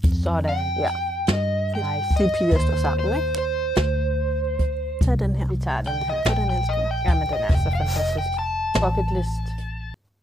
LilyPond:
<<
  \new Staff \with { instrumentName = "Electric slide guitar" } { \time 12/8 \key f \major \tempo 4. = 48 r8 g''4 ees''8 g''8 ees''8 c''8 c''8 c''2 | r4 g''16 ees''16 g''16 g''16 ees''16 g''16 g''16 ees''16 g''16 g''16 ees''16 g''16 a''2 | }
  \new Staff \with { instrumentName = "Fingered electric bass" } { \clef bass \time 12/8 \key f \major f,4. g,4. ees,4. d,4. | c,4. bes,,4. f,,4. a,,4. | }
  \new DrumStaff \with { instrumentName = "Drums" } \drummode { \time 12/8 <hh bd>4 hh8 <hh sn>4 <hh bd>8 <hh bd>4 hh8 <hh sn>4 <hh bd>8 | <hh bd>4 hh8 <hh sn>4 <hh bd>8 <hh bd sn>4 hh8 <hh sn>4 hh8 | }
>>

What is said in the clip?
Sådan. Ja, Fedt. Nice. vi piger står sammen, ikke? Tag den her, Vi tager den her. for den elsker jeg. Jamen, den er så fantastisk. Bucket List.